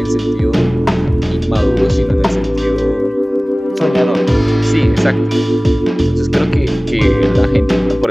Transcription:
Already playing: upright bass A1, vibraphone B3 D4 F4 A4
0.05 closed hi-hat
0.19 open hi-hat
0.39 kick
0.53 upright bass E1, snare, open hi-hat
0.87 snare, open hi-hat, darbuka tek
1.08 kick
1.22 snare, open hi-hat
1.42 closed hi-hat
1.54 upright bass A1, vibraphone C4 D4 G4, kick, open hi-hat
1.59 vibraphone B4
1.77 snare
1.90 kick, open hi-hat
2.10 kick
2.24 snare, open hi-hat, darbuka tek
2.44 closed hi-hat
2.56 vibraphone C4 D4 G4, open hi-hat
2.61 vibraphone B4
2.78 closed hi-hat
2.92 swell
3.80 vibraphone C4 D4 G4 B4, snare
3.95 snare
4.15 snare
4.27 upright bass A1, vibraphone B3 D4 F4, kick, open hi-hat, crash
4.32 vibraphone A4
4.48 closed hi-hat
4.62 open hi-hat
4.83 kick
4.96 snare, open hi-hat
5.29 vibraphone B3 D4 F4, open hi-hat
5.34 vibraphone A4
5.65 kick, open hi-hat
5.86 snare
5.99 upright bass E1, open hi-hat
6.33 snare, open hi-hat
6.53 kick
6.67 snare, open hi-hat
6.87 closed hi-hat
6.99 upright bass A1, vibraphone C4 D4 G4, kick, open hi-hat
7.04 vibraphone B4
7.23 snare
7.35 kick, open hi-hat
7.55 kick
7.69 snare, open hi-hat
7.90 closed hi-hat
8.02 vibraphone C4

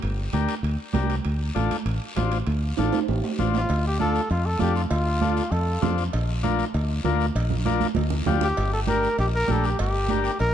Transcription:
0.02 fingered electric bass G1, high timbale, long guiro
0.33 fingered electric bass D2, transistor combo organ D4 G4 A#4, high conga, high timbale, short guiro
0.49 high timbale, short guiro
0.63 fingered electric bass D2, high timbale, long guiro
0.93 fingered electric bass C2, transistor combo organ D4 G4 A#4, high conga, high timbale, low timbale, short guiro
1.10 high timbale, short guiro
1.25 fingered electric bass D2, high timbale, long guiro
1.55 fingered electric bass A1, transistor combo organ D4 F4 A4, high conga, high timbale, short guiro
1.71 high conga, high timbale, short guiro
1.85 fingered electric bass A1, high timbale, long guiro
2.16 fingered electric bass A1, transistor combo organ D4 F4 C5, high conga, high timbale, low timbale, short guiro
2.32 high timbale, short guiro
2.47 fingered electric bass D2, high timbale, long guiro
2.77 fingered electric bass A1, transistor combo organ D4 F4 A4, high conga, high timbale, short guiro
2.93 high conga, high timbale, short guiro
3.08 fingered electric bass A1, low timbale, long guiro
3.24 low timbale
3.39 fingered electric bass A1, transistor combo organ D4 F4 C5, high conga, short guiro
3.54 trumpet F4, low timbale, short guiro
3.69 fingered electric bass D2, cowbell, long guiro
3.87 trumpet G4
3.99 transistor combo organ D4 F4 A4, trumpet A4, high conga, short guiro
4.15 short guiro
4.30 fingered electric bass F2, trumpet F4, cowbell, long guiro
4.46 trumpet A4
4.59 fingered electric bass F2, transistor combo organ D4 F4 A4, trumpet G4, high conga, short guiro
4.76 trumpet F4, short guiro
4.90 fingered electric bass D2, trumpet F4, cowbell, long guiro
5.21 transistor combo organ D4 F4 A4, high conga, short guiro
5.37 short guiro
5.51 fingered electric bass F2, trumpet A4, cowbell, long guiro
5.82 fingered electric bass F2, transistor combo organ D4 F4 C5, high conga, low conga, short guiro
5.98 short guiro
6.13 fingered electric bass A#1, cowbell, long guiro
6.43 transistor combo organ D4 F4 A#4, high conga, short guiro
6.59 short guiro
6.74 fingered electric bass D2, cowbell, long guiro
7.05 fingered electric bass D2, transistor combo organ D4 F4 A#4, high conga, short guiro
7.20 short guiro
7.35 fingered electric bass A#1, cowbell, long guiro
7.50 low conga
7.66 transistor combo organ D4 F4 A#4, high conga, short guiro
7.81 high conga, short guiro
7.95 fingered electric bass D2, cowbell, high conga, long guiro
8.10 low conga
8.26 fingered electric bass D2, transistor combo organ D4 F4 G4, low conga, low timbale, short guiro
8.41 trumpet G4, low conga, short guiro
8.57 fingered electric bass G1, cowbell, long guiro
8.73 trumpet A4
8.87 transistor combo organ D4 G4 A#4, trumpet A#4, high conga, short guiro
9.03 short guiro
9.18 fingered electric bass A#1, trumpet G4, cowbell, long guiro
9.35 trumpet A#4
9.47 fingered electric bass A#1, transistor combo organ D4 G4 A#4, high conga, short guiro
9.51 trumpet A4
9.64 trumpet G4, short guiro
9.79 fingered electric bass G1, trumpet G4, cowbell, long guiro
10.09 transistor combo organ D4 G4 A#4, high conga, short guiro
10.24 short guiro
10.39 fingered electric bass A#1, trumpet A#4, cowbell, long guiro

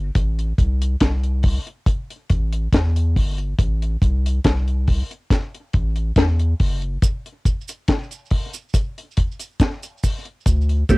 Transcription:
Already playing: sub bass G1
0.15 sub bass A1, kick, closed hi-hat
0.39 closed hi-hat
0.58 sub bass C2, kick, closed hi-hat
0.82 closed hi-hat
1.00 sub bass C2, kick, snare, closed hi-hat
1.24 closed hi-hat
1.43 kick, open hi-hat
1.67 closed hi-hat
1.86 kick, closed hi-hat
2.11 closed hi-hat
2.30 sub bass A1, kick, closed hi-hat
2.53 closed hi-hat
2.73 sub bass E2, kick, snare, closed hi-hat
2.96 closed hi-hat
3.16 sub bass G1, kick, open hi-hat
3.38 closed hi-hat
3.59 sub bass A1, kick, closed hi-hat
3.82 closed hi-hat
4.02 sub bass C2, kick, closed hi-hat
4.26 closed hi-hat
4.44 sub bass C2, kick, snare, closed hi-hat
4.68 closed hi-hat
4.88 kick, open hi-hat
5.11 closed hi-hat
5.30 kick, snare, closed hi-hat
5.54 closed hi-hat
5.73 sub bass A1, kick, closed hi-hat
5.96 closed hi-hat
6.16 sub bass E2, kick, snare, closed hi-hat
6.39 closed hi-hat
6.60 sub bass F#1, kick, open hi-hat
6.82 closed hi-hat
7.02 kick, closed hi-hat, cabasa
7.26 closed hi-hat
7.45 kick, closed hi-hat, cabasa
7.68 closed hi-hat, cabasa
7.88 kick, snare, closed hi-hat
8.11 closed hi-hat, cabasa
8.31 kick, open hi-hat
8.54 closed hi-hat, cabasa
8.74 kick, closed hi-hat, cabasa
8.98 closed hi-hat
9.17 kick, closed hi-hat
9.40 closed hi-hat, cabasa
9.60 kick, snare, closed hi-hat, cabasa
9.83 closed hi-hat, cabasa
10.04 kick, open hi-hat, cabasa
10.26 closed hi-hat
10.46 sub bass D2, kick, closed hi-hat, cabasa
10.69 closed hi-hat
10.89 sub bass E2, clean electric guitar A3 C4 G4, kick, closed hi-hat, cabasa

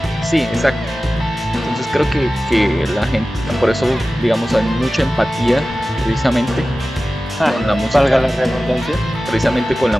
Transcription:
0.03 picked electric bass A1, overdriven electric guitar A2 E3, lead electric guitar G5, kick, closed hi-hat
0.07 overdriven electric guitar A3
0.22 lead electric guitar E5
0.37 closed hi-hat
0.52 picked electric bass A1, snare, closed hi-hat
0.86 overdriven electric guitar A2 E3 A3, lead electric guitar C5, closed hi-hat
1.03 picked electric bass A1, kick, closed hi-hat
1.21 lead electric guitar A4
1.37 closed hi-hat
1.44 picked electric bass A1
1.51 overdriven electric guitar A2 E3, snare, closed hi-hat
1.55 overdriven electric guitar A3
1.86 closed hi-hat
1.93 picked electric bass G2
2.01 picked electric bass C2, overdriven electric guitar C3 G3, kick, closed hi-hat
2.06 overdriven electric guitar C4
2.36 closed hi-hat
2.51 picked electric bass C2, snare, closed hi-hat
2.85 overdriven electric guitar C3 G3 C4, closed hi-hat
3.02 picked electric bass G1, overdriven electric guitar G2 D3 G3, kick, closed hi-hat
3.35 kick, closed hi-hat
3.44 snare
3.50 picked electric bass G1, snare, closed hi-hat
3.54 lead electric guitar E5
3.83 picked electric bass A1, overdriven electric guitar D3 G3, closed hi-hat
3.87 overdriven electric guitar G2
3.99 picked electric bass A1, overdriven electric guitar A2 E3 A3, kick, closed hi-hat
4.33 lead electric guitar G4, closed hi-hat
4.49 picked electric bass A1, lead electric guitar A4, snare, closed hi-hat
4.67 lead electric guitar C5
4.81 overdriven electric guitar E3 A3, lead electric guitar D5, closed hi-hat
4.87 overdriven electric guitar A2
4.99 picked electric bass A1, lead electric guitar A4, kick, closed hi-hat
5.32 closed hi-hat
5.40 picked electric bass A1
5.47 overdriven electric guitar A2 E3 A3, snare, closed hi-hat
5.82 closed hi-hat
5.89 picked electric bass A2
5.96 picked electric bass C2, overdriven electric guitar C3 G3, kick, closed hi-hat
6.00 overdriven electric guitar C4
6.31 closed hi-hat
6.47 picked electric bass C2, snare, closed hi-hat
6.80 overdriven electric guitar C3 G3 C4, closed hi-hat
6.94 picked electric bass G1, overdriven electric guitar G2 D3 G3, kick, closed hi-hat
7.29 closed hi-hat
7.45 lead electric guitar E5, snare, closed hi-hat
7.62 picked electric bass B1
7.77 overdriven electric guitar G2 D3 G3, closed hi-hat
7.93 picked electric bass A1, overdriven electric guitar A2 E3, kick, closed hi-hat
7.98 overdriven electric guitar A3, lead electric guitar G5
8.17 lead electric guitar E5
8.28 closed hi-hat
8.44 picked electric bass A1, snare, closed hi-hat
8.75 overdriven electric guitar E3 A3, closed hi-hat
8.80 overdriven electric guitar A2, lead electric guitar C5
8.93 picked electric bass A1, kick, closed hi-hat
9.15 lead electric guitar A4
9.25 closed hi-hat
9.33 picked electric bass A1
9.41 overdriven electric guitar A2 E3 A3, snare, closed hi-hat
9.76 closed hi-hat
9.83 picked electric bass A2
9.92 lead electric guitar A5, kick, crash

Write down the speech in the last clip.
Sí, exacto. Entonces creo que, que la gente, por eso digamos hay mucha empatía precisamente con la música. Valga la redundancia. Precisamente con la